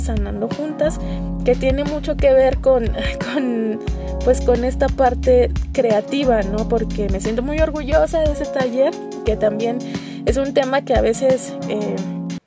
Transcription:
0.00 0.32 C#2 medium
0.00 0.89 D#3 medium
0.00 0.34 F#3 medium
0.00 0.35 A#3 medium
0.00 0.51 C#4 medium
0.00 0.77 F#4 medium
0.00 0.27 G#4 medium
0.17 kick loud
0.35 0.89 F#3 medium
0.35 0.51 A#3 medium
0.51 0.76 A#3 medium
0.51 0.86 C#4 medium
0.51 cross-stick medium
0.51 snare loud
0.69 2.94 B3 medium
0.69 3.40 D#4 medium
0.82 2.34 F#1 loud
0.82 3.93 F3 medium
0.82 3.93 G#3 medium
0.82 2.88 A#3 medium
0.86 2.87 C#4 medium
1.52 snare soft
1.70 kick medium
1.86 cross-stick medium
1.86 snare loud
2.19 kick medium
2.38 3.01 F#1 loud
2.53 kick medium
2.86 3.88 A#3 medium
2.86 3.06 C#4 medium
2.86 4.79 C#5 medium
2.86 kick loud
3.05 3.90 C#4 medium
3.05 3.25 F4 medium
3.05 3.25 F5 medium
3.05 kick medium
3.19 3.46 F#4 medium
3.19 3.54 G#5 medium
3.19 cross-stick medium
3.19 snare loud
3.39 3.79 F4 medium
3.39 5.67 G#4 medium
3.55 5.05 G#5 medium
3.73 6.16 F#4 medium
3.86 5.03 B1 loud
3.86 6.28 D#3 medium
3.86 5.73 F#3 medium
3.86 5.74 A#3 medium
3.86 kick loud
3.86 closed hi-hat medium
3.90 5.90 C#4 medium
4.08 closed hi-hat soft
4.21 closed hi-hat medium
4.41 closed hi-hat medium
4.55 cross-stick medium
4.55 snare loud
4.55 closed hi-hat loud
4.88 kick medium
4.88 closed hi-hat medium
5.06 5.71 C#2 medium
5.06 closed hi-hat soft
5.23 closed hi-hat loud
5.56 kick loud
5.56 closed hi-hat medium
5.74 6.28 F#3 medium
5.74 5.90 A#3 medium
5.74 closed hi-hat medium
5.90 6.15 A#3 medium
5.90 6.25 C#4 medium
5.90 cross-stick medium
5.90 snare loud
5.90 closed hi-hat loud
6.08 8.33 B3 medium
6.08 8.79 D#4 medium
6.08 closed hi-hat soft
6.21 7.73 F#1 loud
6.21 9.32 F3 medium
6.21 9.32 G#3 medium
6.21 8.27 A#3 medium
6.21 closed hi-hat medium
6.25 8.26 C#4 medium
6.42 closed hi-hat soft
6.58 closed hi-hat medium
6.77 closed hi-hat soft
6.90 closed hi-hat medium
7.09 kick medium
7.09 closed hi-hat medium
7.25 cross-stick medium
7.25 snare loud
7.25 closed hi-hat loud
7.58 kick medium
7.58 closed hi-hat medium
7.75 8.41 F#1 medium
7.75 closed hi-hat soft
7.92 kick medium
7.92 closed hi-hat loud
8.12 closed hi-hat soft
8.26 9.27 A#3 medium
8.26 8.45 C#4 medium
8.26 10.18 C#5 medium
8.26 kick loud
8.26 closed hi-hat medium
8.44 9.29 C#4 medium
8.44 8.65 F4 medium
8.44 8.65 F5 medium
8.44 closed hi-hat medium
8.59 8.85 F#4 medium
8.59 8.93 G#5 medium
8.59 cross-stick medium
8.59 snare loud
8.59 closed hi-hat medium
8.78 9.18 F4 medium
8.78 11.05 G#4 medium
8.93 10.43 G#5 medium
8.93 closed hi-hat medium
9.12 11.56 F#4 medium
9.12 closed hi-hat soft
9.25 11.68 D#3 medium
9.25 11.13 F#3 medium
9.25 11.13 A#3 medium
9.25 kick loud
9.25 closed hi-hat medium
9.29 11.29 C#4 medium
9.60 closed hi-hat medium
9.80 closed hi-hat medium
9.94 cross-stick medium
9.94 snare loud
9.94 closed hi-hat loud
10.27 kick medium
10.27 closed hi-hat medium
10.45 closed hi-hat soft
10.63 closed hi-hat loud
10.95 kick loud
10.95 closed hi-hat medium
11.13 11.68 F#3 medium
11.13 11.30 A#3 medium
11.13 closed hi-hat medium
11.29 11.54 A#3 medium
11.29 11.64 C#4 medium
11.29 cross-stick medium
11.29 snare loud
11.29 closed hi-hat loud
11.47 12.38 B3 medium
11.47 12.38 D#4 medium
11.47 closed hi-hat soft
11.60 12.38 F3 medium
11.60 12.38 G#3 medium
11.60 12.38 A#3 medium
11.60 closed hi-hat medium
11.65 12.38 C#4 medium
11.81 closed hi-hat soft
11.98 closed hi-hat medium
12.30 snare soft
12.30 closed hi-hat medium

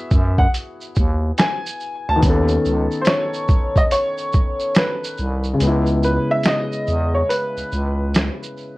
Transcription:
0.00 2.18 B3 medium
0.00 2.16 E4 medium
0.00 2.20 F#4 medium
0.00 2.23 G#4 medium
0.00 0.34 E5 medium
0.11 0.47 F#2 loud
0.11 kick loud
0.11 shaker soft
0.38 0.48 F#5 medium
0.38 kick loud
0.54 closed hi-hat medium
0.54 shaker medium
0.81 shaker soft
0.95 1.32 D#2 medium
0.95 kick medium
0.95 shaker soft
1.38 2.10 G#5 medium
1.38 snare loud
1.38 closed hi-hat medium
1.38 shaker medium
1.66 shaker medium
1.80 shaker soft
2.09 2.21 D2 medium
2.09 2.18 A5 loud
2.16 5.54 D#3 medium
2.21 2.58 D#2 loud
2.21 5.56 B3 medium
2.21 kick loud
2.21 closed hi-hat medium
2.21 shaker medium
2.25 5.58 C#4 medium
2.30 5.60 A4 medium
2.48 shaker soft
2.65 2.88 C#2 medium
2.65 shaker soft
2.91 shaker soft
3.02 3.07 C5 medium
3.02 closed hi-hat medium
3.02 shaker medium
3.07 3.79 C#5 medium
3.07 snare loud
3.34 shaker soft
3.48 kick loud
3.48 shaker soft
3.76 3.83 D#5 medium
3.76 kick medium
3.76 shaker soft
3.91 4.79 C#5 loud
3.91 closed hi-hat medium
3.91 shaker medium
4.18 shaker soft
4.33 kick medium
4.33 shaker soft
4.60 shaker soft
4.75 5.42 B4 medium
4.75 snare loud
4.75 closed hi-hat medium
4.75 shaker medium
5.04 shaker medium
5.18 5.54 C2 medium
5.18 shaker soft
5.44 shaker soft
5.54 8.77 C#3 medium
5.58 6.19 C#2 loud
5.58 8.77 G#3 medium
5.58 closed hi-hat medium
5.58 shaker medium
5.62 8.77 B3 medium
5.67 8.77 E4 medium
5.86 shaker soft
6.03 6.31 B4 medium
6.03 shaker soft
6.31 6.46 E5 loud
6.43 7.17 D#5 medium
6.43 snare loud
6.43 closed hi-hat medium
6.43 shaker medium
6.72 shaker soft
6.87 7.23 E2 medium
6.87 shaker soft
7.15 7.30 C#5 medium
7.29 8.10 B4 medium
7.29 closed hi-hat medium
7.29 shaker medium
7.57 7.63 C#2 soft
7.57 shaker soft
7.72 8.30 C#2 medium
7.72 shaker soft
8.15 snare loud
8.15 closed hi-hat medium
8.15 shaker medium
8.43 shaker medium
8.57 shaker soft

